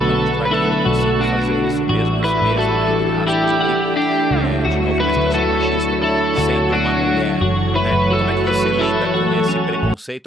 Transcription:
0.00 0.82 B1 medium
0.00 1.87 D3 medium
0.00 1.87 F#3 medium
0.00 1.87 A3 medium
0.00 1.87 B3 medium
0.00 0.51 F#4 medium
0.00 1.87 F#4 medium
0.00 0.45 A4 medium
0.45 0.52 B4 medium
0.51 0.85 E4 medium
0.51 1.23 A4 medium
0.85 1.86 B1 medium
0.85 1.20 F#4 medium
1.20 1.89 D4 medium
1.20 1.69 F#4 medium
1.89 2.39 A1 medium
1.89 4.63 E3 medium
1.89 4.63 G3 medium
1.89 7.37 A3 medium
1.89 4.63 D4 medium
1.89 7.37 E4 medium
1.89 2.23 F#4 medium
2.24 2.57 E4 medium
2.24 2.58 B4 medium
2.42 4.27 A1 medium
2.57 3.26 F#4 medium
2.57 3.23 A4 medium
3.27 3.60 E4 medium
3.27 3.95 G4 medium
3.61 3.96 F#5 medium
3.96 4.65 D4 medium
3.96 4.44 G4 medium
4.31 4.64 C#2 medium
4.65 5.15 D2 medium
4.65 7.39 D3 medium
4.65 9.94 F#3 medium
4.65 4.99 F#4 medium
4.65 9.94 C#5 medium
5.00 5.34 E4 medium
5.00 5.34 B4 medium
5.17 6.33 D2 medium
5.34 6.03 F#4 medium
5.34 6.00 A4 medium
6.02 6.36 E4 medium
6.02 6.73 A4 medium
6.37 7.37 D2 medium
6.37 6.72 F#4 medium
6.72 7.41 D4 medium
6.72 7.20 F#4 medium
7.40 7.90 F#1 medium
7.40 9.94 E3 medium
7.40 9.94 A3 medium
7.40 9.94 F#4 medium
7.40 7.75 F#4 medium
7.75 8.10 E4 medium
7.75 8.11 B4 medium
7.93 9.78 F#1 medium
8.10 8.78 F#4 medium
8.10 8.47 A4 medium
8.47 8.81 B4 medium
8.79 9.13 E4 medium
8.79 9.45 A4 medium
9.14 9.48 F#4 medium
9.48 9.94 C#4 medium
9.83 9.94 A1 medium

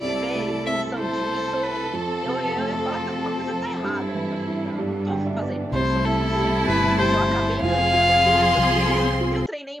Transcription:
0.00 1.89 C2 medium
0.00 1.89 C3 medium
0.00 1.88 E4 medium
0.00 0.66 D5 medium
0.04 3.80 A4 medium
0.34 1.57 A3 soft
0.66 1.89 C4 soft
0.66 0.81 E5 medium
0.98 1.90 E4 medium
0.98 1.64 C5 medium
1.63 1.96 B4 medium
1.91 3.80 F2 medium
1.91 3.79 F2 medium
1.91 3.80 F3 medium
1.91 4.74 C4 medium
1.91 5.10 A4 medium
2.25 3.48 C3 soft
2.56 3.79 A3 soft
2.87 3.80 C4 soft
3.82 5.70 G2 medium
3.82 4.75 G2 medium
3.82 5.71 G3 medium
3.82 4.77 E4 medium
4.15 4.76 E3 soft
4.47 4.77 E4 soft
4.75 5.70 G2 medium
4.75 5.71 B3 soft
4.75 5.71 D4 medium
5.10 5.71 D3 soft
5.10 5.24 G5 soft
5.26 5.40 E5 medium
5.41 5.72 B3 soft
5.41 5.71 D5 soft
5.72 6.63 C2 loud
5.72 7.60 C3 medium
5.72 7.59 C3 medium
5.72 7.60 G3 medium
5.72 7.60 A3 medium
5.72 7.60 E4 medium
5.72 6.06 C5 medium
5.72 7.59 A5 loud
6.04 6.66 E4 medium
6.04 6.66 A4 medium
6.35 6.97 G4 medium
6.67 7.58 G1 loud
6.67 7.29 E4 medium
6.67 6.97 B4 medium
6.98 7.60 G4 medium
6.98 7.58 C5 medium
7.30 7.61 E4 medium
7.61 8.53 F1 loud
7.61 9.46 F3 medium
7.61 9.46 C4 medium
7.61 9.46 F4 medium
7.61 9.46 G#4 medium
7.61 9.16 F5 loud
7.61 8.22 G#5 medium
7.93 8.55 F4 medium
8.25 8.88 G#4 medium
8.25 9.46 C6 loud
8.57 9.46 C2 loud
8.57 9.19 F4 medium
8.90 9.46 G#4 medium
9.20 9.46 F4 medium

